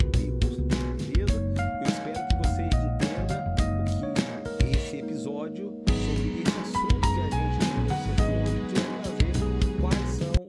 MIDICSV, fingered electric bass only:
0, 0, Header, 1, 3, 480
1, 0, Start_track
1, 0, Tempo, 574713
1, 1072, Time_signature, 4, 2, 24, 8
1, 8664, End_track
2, 0, Start_track
2, 0, Title_t, "Fingered electric bass"
2, 0, Program_c, 0, 33
2, 5, Note_on_c, 0, 37, 64
2, 96, Note_off_c, 0, 37, 0
2, 117, Note_on_c, 0, 35, 76
2, 316, Note_off_c, 0, 35, 0
2, 487, Note_on_c, 0, 37, 80
2, 595, Note_off_c, 0, 37, 0
2, 595, Note_on_c, 0, 35, 79
2, 796, Note_off_c, 0, 35, 0
2, 961, Note_on_c, 0, 29, 76
2, 1054, Note_off_c, 0, 29, 0
2, 1078, Note_on_c, 0, 30, 99
2, 1386, Note_off_c, 0, 30, 0
2, 1927, Note_on_c, 0, 29, 77
2, 2220, Note_off_c, 0, 29, 0
2, 2275, Note_on_c, 0, 34, 81
2, 2476, Note_off_c, 0, 34, 0
2, 2651, Note_on_c, 0, 32, 87
2, 2740, Note_off_c, 0, 32, 0
2, 2888, Note_on_c, 0, 29, 78
2, 2978, Note_off_c, 0, 29, 0
2, 2998, Note_on_c, 0, 30, 100
2, 3307, Note_off_c, 0, 30, 0
2, 3848, Note_on_c, 0, 35, 72
2, 3938, Note_off_c, 0, 35, 0
2, 4918, Note_on_c, 0, 32, 97
2, 5227, Note_off_c, 0, 32, 0
2, 5768, Note_on_c, 0, 30, 82
2, 6060, Note_off_c, 0, 30, 0
2, 6120, Note_on_c, 0, 35, 75
2, 6319, Note_off_c, 0, 35, 0
2, 6488, Note_on_c, 0, 34, 85
2, 6578, Note_off_c, 0, 34, 0
2, 6725, Note_on_c, 0, 31, 85
2, 6816, Note_off_c, 0, 31, 0
2, 6836, Note_on_c, 0, 32, 111
2, 7145, Note_off_c, 0, 32, 0
2, 7688, Note_on_c, 0, 37, 86
2, 7801, Note_off_c, 0, 37, 0
2, 7801, Note_on_c, 0, 35, 106
2, 7999, Note_off_c, 0, 35, 0
2, 8170, Note_on_c, 0, 37, 100
2, 8281, Note_off_c, 0, 37, 0
2, 8281, Note_on_c, 0, 35, 77
2, 8479, Note_off_c, 0, 35, 0
2, 8664, End_track
3, 0, Start_track
3, 0, Title_t, "Muted fingered electric bass strokes"
3, 1452, Note_on_c, 9, 29, 45
3, 1535, Note_off_c, 9, 29, 0
3, 1802, Note_on_c, 9, 29, 42
3, 1886, Note_off_c, 9, 29, 0
3, 3369, Note_on_c, 9, 29, 44
3, 3452, Note_off_c, 9, 29, 0
3, 3720, Note_on_c, 9, 29, 44
3, 3804, Note_off_c, 9, 29, 0
3, 5290, Note_on_c, 9, 29, 49
3, 5374, Note_off_c, 9, 29, 0
3, 5638, Note_on_c, 9, 29, 47
3, 5722, Note_off_c, 9, 29, 0
3, 7210, Note_on_c, 9, 29, 41
3, 7293, Note_off_c, 9, 29, 0
3, 7561, Note_on_c, 9, 29, 50
3, 7644, Note_off_c, 9, 29, 0
3, 8664, End_track
0, 0, End_of_file